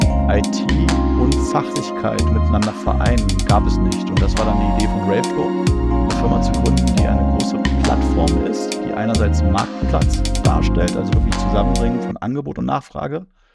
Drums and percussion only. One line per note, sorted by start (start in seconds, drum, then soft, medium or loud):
0.01 kick loud
0.01 closed hi-hat medium
0.44 closed hi-hat medium
0.69 cross-stick medium
0.89 clap loud
0.89 closed hi-hat medium
1.32 closed hi-hat medium
1.76 closed hi-hat medium
2.19 closed hi-hat medium
2.63 clap loud
2.63 closed hi-hat medium
3.06 kick medium
3.06 closed hi-hat soft
3.18 closed hi-hat medium
3.29 closed hi-hat medium
3.39 closed hi-hat medium
3.49 kick loud
3.49 closed hi-hat medium
3.92 closed hi-hat medium
4.17 kick medium
4.17 cross-stick medium
4.37 clap loud
4.37 closed hi-hat medium
4.80 closed hi-hat medium
5.24 closed hi-hat medium
5.67 kick loud
5.67 closed hi-hat medium
6.11 clap loud
6.11 closed hi-hat medium
6.54 closed hi-hat soft
6.66 closed hi-hat medium
6.77 closed hi-hat medium
6.87 closed hi-hat medium
6.97 kick loud
6.97 closed hi-hat medium
7.40 closed hi-hat medium
7.65 cross-stick medium
7.84 clap loud
7.84 closed hi-hat medium
8.28 closed hi-hat medium
8.72 closed hi-hat medium
9.15 closed hi-hat medium
9.59 clap loud
9.59 closed hi-hat medium
10.02 kick medium
10.02 closed hi-hat soft
10.13 closed hi-hat medium
10.25 closed hi-hat medium
10.35 closed hi-hat medium
10.45 kick loud
10.45 closed hi-hat medium
10.88 closed hi-hat medium
11.13 kick medium
11.32 clap loud
11.32 closed hi-hat medium
11.76 closed hi-hat medium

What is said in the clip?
IT und Fachlichkeit miteinander vereinen, gab es nicht. Und das war dann die Idee von Railflow, eine Firma zu gründen, die eine große Plattform ist, die einerseits Marktplatz darstellt, also wirklich Zusammenbringen von Angebot und Nachfrage,